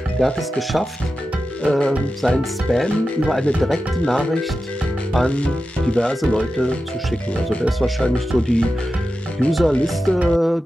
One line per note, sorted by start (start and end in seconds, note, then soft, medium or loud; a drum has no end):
0.06 0.19 B1 loud
0.06 0.22 B4 medium
0.06 0.23 D#5 loud
0.06 bombo low medium
0.06 bombo rim medium
0.06 high conga soft
0.06 long guiro medium
0.24 0.38 C5 medium
0.24 0.40 E5 medium
0.37 0.60 D#4 medium
0.37 0.60 F#4 medium
0.37 0.60 B4 medium
0.37 0.54 B4 medium
0.37 0.54 D#5 loud
0.37 bombo rim medium
0.37 high conga medium
0.37 short guiro medium
0.53 0.62 D#5 medium
0.53 0.62 F#5 medium
0.53 bombo rim medium
0.53 short guiro medium
0.69 0.95 D#2 medium
0.69 1.01 F#5 medium
0.69 1.01 A5 loud
0.69 bombo rim medium
0.69 high conga soft
0.69 low conga medium
0.69 long guiro medium
1.00 1.27 D#2 medium
1.00 1.24 D#4 medium
1.00 1.24 F#4 medium
1.00 1.24 B4 medium
1.00 bombo low loud
1.00 bombo rim medium
1.00 high conga medium
1.00 low conga medium
1.00 short guiro medium
1.16 1.26 F#4 medium
1.16 1.26 A4 medium
1.16 bombo rim medium
1.16 short guiro medium
1.32 1.46 E2 medium
1.32 1.41 G4 medium
1.32 1.41 B4 loud
1.32 bombo low medium
1.32 bombo rim medium
1.32 cowbell loud
1.32 high conga soft
1.32 long guiro medium
1.50 1.64 E4 medium
1.50 1.65 G4 medium
1.64 1.87 E4 medium
1.64 1.72 E4 medium
1.64 1.87 G4 medium
1.64 1.72 A4 medium
1.64 1.87 B4 medium
1.64 bombo rim medium
1.64 cowbell medium
1.64 high conga medium
1.64 short guiro medium
1.80 1.88 G4 medium
1.80 1.88 B4 medium
1.80 bombo rim medium
1.80 short guiro medium
1.96 2.22 G2 medium
1.96 2.04 G4 medium
1.96 2.04 B4 medium
1.96 bombo rim medium
1.96 cowbell medium
1.96 high conga soft
1.96 low conga loud
1.96 long guiro medium
2.27 2.54 G2 medium
2.27 2.51 E4 medium
2.27 2.51 G4 medium
2.27 2.51 A4 loud
2.27 bombo low medium
2.27 bombo rim loud
2.27 cowbell medium
2.27 high conga medium
2.27 low timbale medium
2.27 short guiro medium
2.44 2.59 F#4 medium
2.44 2.59 A4 medium
2.44 bombo rim medium
2.44 short guiro medium
2.59 2.73 E2 medium
2.59 2.68 G4 medium
2.59 2.68 B4 loud
2.59 bombo low medium
2.59 bombo rim medium
2.59 cowbell loud
2.59 high conga soft
2.59 low conga medium
2.59 long guiro medium
2.76 2.83 E4 medium
2.76 2.84 G4 medium
2.91 3.14 E4 medium
2.91 3.08 E4 medium
2.91 3.14 G4 medium
2.91 3.08 A4 medium
2.91 3.14 B4 medium
2.91 bombo rim medium
2.91 cowbell medium
2.91 high conga medium
2.91 short guiro medium
3.07 3.15 G4 medium
3.07 3.16 B4 loud
3.07 bombo rim medium
3.07 short guiro medium
3.22 3.49 G2 medium
3.22 3.39 G4 medium
3.22 3.39 B4 medium
3.22 bombo rim medium
3.22 cowbell medium
3.22 high conga soft
3.22 low conga medium
3.22 long guiro medium
3.54 3.80 G2 medium
3.54 3.77 E4 medium
3.54 3.78 G4 medium
3.54 3.78 A4 medium
3.54 bombo low medium
3.54 bombo rim medium
3.54 cowbell medium
3.54 high conga medium
3.54 short guiro medium
3.70 3.78 F#4 medium
3.70 3.79 A4 loud
3.70 bombo rim medium
3.70 short guiro medium
3.86 4.00 E2 loud
3.86 4.02 G4 medium
3.86 4.02 B4 loud
3.86 bombo low medium
3.86 bombo rim medium
3.86 cowbell loud
3.86 high conga soft
3.86 long guiro medium
4.03 4.18 E4 medium
4.03 4.19 G4 medium
4.18 4.41 E4 medium
4.18 4.34 E4 medium
4.18 4.41 G4 medium
4.18 4.34 A4 loud
4.18 4.41 B4 medium
4.18 bombo rim loud
4.18 cowbell medium
4.18 high conga loud
4.18 short guiro medium
4.33 4.65 G4 medium
4.33 4.66 B4 loud
4.33 bombo rim medium
4.33 short guiro medium
4.49 4.75 G2 medium
4.49 bombo rim medium
4.49 cowbell medium
4.49 high conga soft
4.49 low conga loud
4.49 long guiro medium
4.68 4.75 G4 medium
4.68 4.74 B4 loud
4.81 5.07 G2 medium
4.81 5.04 E4 medium
4.81 5.04 G4 medium
4.81 4.98 G4 medium
4.81 5.04 A4 medium
4.81 4.98 B4 medium
4.81 bombo low medium
4.81 bombo rim medium
4.81 cowbell medium
4.81 high conga medium
4.81 short guiro medium
4.97 5.06 F#4 medium
4.97 5.06 A4 medium
4.97 bombo rim medium
4.97 short guiro medium
5.13 5.25 E2 loud
5.13 5.24 E4 medium
5.13 6.06 E4 medium
5.13 5.24 G4 medium
5.13 6.06 G4 medium
5.13 5.24 B4 medium
5.13 bombo low loud
5.13 high conga loud
5.13 high timbale loud
5.13 long guiro loud
5.45 5.57 E2 medium
5.45 5.56 E4 loud
5.45 5.56 G4 loud
5.45 5.56 B4 loud
5.45 bombo low loud
5.45 high conga loud
5.45 high timbale medium
5.45 long guiro loud
5.76 5.89 E2 medium
5.76 5.87 E4 loud
5.76 5.87 G4 loud
5.76 5.87 B4 medium
5.76 bombo low loud
5.76 high conga loud
5.76 high timbale loud
5.76 long guiro loud
6.09 6.17 G4 medium
6.09 6.16 B4 loud
6.24 6.36 E2 loud
6.24 6.35 E4 loud
6.24 6.33 F#4 medium
6.24 6.35 G4 medium
6.24 6.32 A4 medium
6.24 6.35 B4 loud
6.24 bombo low medium
6.24 high conga loud
6.24 high timbale loud
6.24 long guiro loud
6.40 6.91 E2 medium
6.40 6.48 G4 medium
6.40 6.48 B4 loud
6.40 bombo low medium
6.40 bombo rim medium
6.40 cowbell medium
6.40 high conga soft
6.40 long guiro medium
6.47 6.54 A4 medium
6.54 6.86 G4 medium
6.54 6.86 B4 loud
6.71 6.94 E4 medium
6.71 6.94 G4 medium
6.71 6.95 B4 medium
6.71 bombo rim medium
6.71 high conga medium
6.71 short guiro medium
6.88 7.18 C5 medium
6.88 7.21 E5 medium
6.88 bombo rim medium
6.88 short guiro medium
7.04 7.29 G2 medium
7.04 bombo low medium
7.04 bombo rim medium
7.04 cowbell medium
7.04 high conga soft
7.04 low conga medium
7.04 long guiro medium
7.20 7.28 B4 medium
7.20 7.28 D5 medium
7.35 7.61 E2 medium
7.35 7.58 E4 medium
7.35 7.58 G4 medium
7.35 7.58 B4 medium
7.35 7.66 B4 medium
7.35 7.66 E5 loud
7.35 bombo low medium
7.35 bombo rim medium
7.35 high conga medium
7.35 short guiro medium
7.52 bombo rim medium
7.52 short guiro medium
7.67 8.18 B1 medium
7.67 7.76 B4 medium
7.67 7.75 D#5 medium
7.67 bombo low medium
7.67 bombo rim medium
7.67 cowbell loud
7.67 high conga soft
7.67 long guiro medium
7.83 7.95 B4 medium
7.83 7.96 D#5 medium
7.97 8.22 D#4 medium
7.97 8.15 F#4 medium
7.97 8.22 F#4 medium
7.97 8.15 B4 medium
7.97 8.00 D5 medium
7.97 bombo rim medium
7.97 high conga medium
7.97 short guiro medium
8.01 8.22 B4 medium
8.15 8.60 D#4 medium
8.15 8.60 F#4 medium
8.15 bombo rim medium
8.15 short guiro medium
8.30 8.57 D#2 medium
8.30 bombo low medium
8.30 bombo rim medium
8.30 cowbell medium
8.30 high conga soft
8.30 low conga medium
8.30 long guiro medium
8.62 8.88 B1 medium
8.62 8.85 D#4 medium
8.62 8.85 F#4 medium
8.62 8.71 F#4 medium
8.62 8.70 B4 medium
8.62 8.86 B4 medium
8.62 bombo low medium
8.62 bombo rim medium
8.62 high conga medium
8.62 low conga medium
8.62 short guiro medium
8.78 8.87 F#4 medium
8.78 8.86 A4 medium
8.78 bombo rim medium
8.78 short guiro medium
8.94 9.45 G1 medium
8.94 9.40 G4 medium
8.94 9.45 B4 medium
8.94 bombo low medium
8.94 bombo rim medium
8.94 cowbell medium
8.94 high conga soft
8.94 long guiro medium
9.26 9.49 D4 medium
9.26 9.49 G4 medium
9.26 9.49 B4 medium
9.26 bombo rim medium
9.26 high conga medium
9.26 short guiro medium
9.42 9.73 C5 medium
9.42 9.72 E5 loud
9.42 bombo rim medium
9.42 short guiro medium
9.57 9.83 B1 medium
9.57 bombo low medium
9.57 bombo rim medium
9.57 cowbell medium
9.57 high conga soft
9.57 low conga medium
9.57 long guiro medium
9.75 9.83 B4 medium
9.75 9.82 D5 medium
9.89 10.15 G1 medium
9.89 10.12 D4 medium
9.89 10.12 G4 medium
9.89 10.12 B4 medium
9.89 10.21 B4 medium
9.89 10.20 E5 loud
9.89 bombo rim medium
9.89 high conga medium
9.89 short guiro medium
10.05 bombo rim medium
10.05 short guiro medium
10.21 10.37 B1 medium
10.21 10.37 B4 medium
10.21 10.36 D#5 loud
10.21 bombo low medium
10.21 bombo rim medium
10.21 cowbell loud
10.21 high conga soft
10.21 long guiro medium